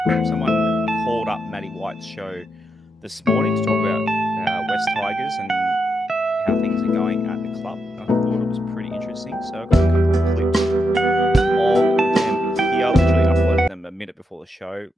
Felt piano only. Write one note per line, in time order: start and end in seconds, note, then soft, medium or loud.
0.05 3.24 E2 soft
0.05 3.23 E3 soft
0.05 0.32 A3 soft
0.05 0.32 E4 soft
0.05 0.33 C5 medium
0.46 1.50 A3 soft
0.46 1.50 E4 soft
0.46 1.51 C5 soft
3.27 6.44 A1 soft
3.27 6.44 A2 soft
3.27 3.53 A3 medium
3.27 3.54 G4 soft
3.27 3.54 C#5 medium
3.67 4.71 A3 medium
3.67 4.72 G4 soft
3.67 4.72 C#5 soft
6.47 8.06 B1 soft
6.47 8.06 B2 soft
6.47 6.74 A3 medium
6.47 6.74 E4 soft
6.47 6.75 B4 medium
6.86 7.92 A3 soft
6.86 7.93 E4 soft
6.86 7.93 B4 soft
8.08 9.68 B1 medium
8.08 9.69 B2 medium
8.08 9.39 A3 medium
8.08 9.40 D#4 medium
8.08 9.40 B4 medium
8.91 9.29 D#5 soft
9.32 9.70 G5 soft
9.71 12.91 E2 medium
9.71 12.91 E3 medium
9.71 10.76 B3 medium
9.71 10.77 G4 medium
9.71 10.77 E5 medium
11.74 12.53 B3 medium
11.74 12.53 G4 medium
11.74 12.54 E5 medium
12.94 13.68 E2 soft
12.94 13.68 E3 soft
12.94 13.68 C4 medium
12.94 13.68 B4 medium
12.94 13.68 E5 medium